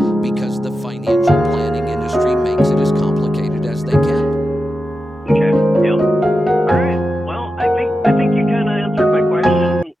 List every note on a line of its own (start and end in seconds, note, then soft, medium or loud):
0.00 1.31 C#2 medium
0.00 1.24 F3 soft
0.00 1.24 G#3 soft
0.00 1.03 C#4 medium
0.00 1.25 D#4 soft
0.00 1.06 G#4 medium
1.07 1.27 F4 medium
1.07 1.28 C#5 medium
1.27 2.55 D#2 medium
1.27 2.11 G#4 medium
1.27 2.14 F5 loud
2.13 2.56 F#4 medium
2.13 2.58 D#5 medium
2.58 3.90 D#3 medium
2.58 3.90 G#3 soft
2.58 3.90 C#4 medium
2.58 3.90 G#4 medium
2.58 3.93 C#5 medium
3.92 5.26 D#2 medium
3.92 5.26 C#4 medium
3.92 5.29 G#4 medium
5.28 6.65 D#3 soft
5.28 6.65 G#3 soft
5.28 5.51 C#4 medium
5.28 5.52 A#4 medium
5.53 5.75 D#4 medium
5.53 5.76 C5 medium
5.75 5.97 F4 medium
5.75 5.99 C#5 medium
5.99 6.22 F#4 medium
5.99 6.23 D#5 medium
6.22 6.45 G#4 medium
6.22 6.46 F5 medium
6.47 6.69 A#4 medium
6.47 6.69 F#5 medium
6.69 8.02 F2 medium
6.69 7.57 C5 medium
6.69 7.60 G#5 medium
7.60 8.03 A#4 medium
7.60 8.05 F#5 medium
8.04 9.41 D#3 soft
8.04 9.41 G#3 soft
8.04 9.42 C4 soft
8.04 8.94 G#4 medium
8.04 8.98 F5 medium
8.97 9.42 F#4 medium
8.97 9.45 D#5 medium
9.43 9.83 F2 medium
9.43 9.83 C5 medium
9.43 9.83 G#5 loud